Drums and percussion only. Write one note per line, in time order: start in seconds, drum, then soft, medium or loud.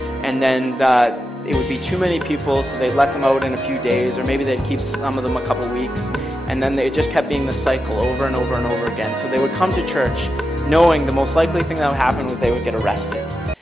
0.01 shaker soft
1.53 kick loud
1.53 open hi-hat medium
1.53 crash loud
1.53 shaker medium
1.72 shaker soft
1.87 mid tom medium
1.87 open hi-hat soft
1.87 low conga medium
2.05 open hi-hat soft
2.05 high conga medium
2.05 shaker medium
2.21 cross-stick medium
2.21 shaker medium
2.39 mid tom medium
2.39 open hi-hat medium
2.39 shaker soft
2.55 kick loud
2.55 open hi-hat soft
2.73 open hi-hat soft
2.73 shaker medium
2.89 mid tom medium
2.89 open hi-hat medium
2.89 shaker medium
3.08 shaker soft
3.41 cross-stick medium
3.41 mid tom medium
3.41 open hi-hat soft
3.41 high conga medium
3.41 low conga medium
3.41 shaker medium
3.58 open hi-hat medium
3.58 shaker medium
3.76 shaker soft
3.90 mid tom medium
3.90 open hi-hat soft
3.90 high conga medium
4.00 open hi-hat medium
4.10 open hi-hat soft
4.10 shaker medium
4.25 kick loud
4.25 open hi-hat medium
4.25 shaker medium
4.44 mid tom medium
4.44 shaker soft
4.60 open hi-hat soft
4.60 low conga medium
4.78 kick medium
4.78 open hi-hat soft
4.78 high conga medium
4.78 shaker medium
4.94 cross-stick medium
4.94 mid tom medium
4.94 shaker medium
5.12 open hi-hat medium
5.12 shaker soft
5.27 kick loud
5.27 open hi-hat soft
5.46 mid tom medium
5.46 open hi-hat soft
5.46 shaker medium
5.62 open hi-hat medium
5.62 shaker medium
5.81 shaker soft
5.96 mid tom medium
5.96 open hi-hat soft
5.96 high conga medium
6.14 cross-stick medium
6.14 open hi-hat soft
6.14 low conga medium
6.14 shaker medium
6.30 open hi-hat medium
6.30 shaker medium
6.48 kick loud
6.48 mid tom medium
6.48 shaker soft
6.64 kick medium
6.64 open hi-hat soft
6.64 high conga medium
6.73 open hi-hat medium
6.82 open hi-hat soft
6.82 shaker medium
6.98 kick loud
6.98 mid tom medium
6.98 open hi-hat medium
6.98 shaker medium
7.17 shaker soft
7.32 open hi-hat soft
7.32 low conga medium
7.51 mid tom medium
7.51 open hi-hat soft
7.51 high conga medium
7.51 shaker medium
7.67 cross-stick medium
7.67 shaker medium
7.85 open hi-hat medium
7.85 shaker soft
8.00 kick loud
8.00 mid tom medium
8.00 open hi-hat soft
8.19 open hi-hat soft
8.19 shaker medium
8.35 open hi-hat medium
8.35 shaker medium
8.53 mid tom medium
8.53 shaker soft
8.87 cross-stick medium
8.87 open hi-hat soft
8.87 high conga loud
8.87 low conga medium
8.87 shaker medium
9.03 mid tom medium
9.03 open hi-hat medium
9.03 shaker medium
9.21 shaker soft
9.37 open hi-hat soft
9.37 high conga medium
9.46 open hi-hat medium
9.55 mid tom medium
9.55 open hi-hat soft
9.55 shaker medium
9.71 kick loud
9.71 open hi-hat medium
9.71 shaker medium
9.90 shaker soft
10.05 mid tom medium
10.05 open hi-hat soft
10.05 low conga medium
10.23 kick medium
10.23 open hi-hat soft
10.23 high conga medium
10.23 shaker medium
10.39 cross-stick medium
10.39 shaker medium
10.58 mid tom medium
10.58 open hi-hat medium
10.58 shaker soft
10.73 kick loud
10.73 open hi-hat soft
10.92 open hi-hat soft
10.92 shaker medium
11.08 mid tom medium
11.08 open hi-hat medium
11.08 shaker medium
11.27 shaker soft
11.42 open hi-hat soft
11.42 high conga medium
11.60 cross-stick medium
11.60 mid tom medium
11.60 open hi-hat soft
11.60 low conga medium
11.60 shaker medium
11.76 open hi-hat medium
11.76 shaker medium
11.94 kick loud
11.94 shaker soft
12.09 kick medium
12.09 mid tom medium
12.09 open hi-hat soft
12.09 high conga medium
12.19 open hi-hat medium
12.28 open hi-hat soft
12.28 shaker medium
12.44 kick loud
12.44 open hi-hat medium
12.44 shaker medium
12.63 shaker soft
12.78 mid tom medium
12.78 open hi-hat soft
12.78 low conga medium
12.96 open hi-hat soft
12.96 high conga medium
12.96 shaker medium
13.12 cross-stick medium
13.12 shaker medium
13.30 mid tom medium
13.30 open hi-hat medium
13.30 shaker soft
13.46 kick loud
13.46 open hi-hat soft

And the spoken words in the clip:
and then uh, it would be too many people, so they'd let them out in a few days, or maybe they'd keep some of them a couple weeks, and then it just kept being the cycle over and over and over again. So they would come to church knowing the most likely thing that would happen was they would get arrested.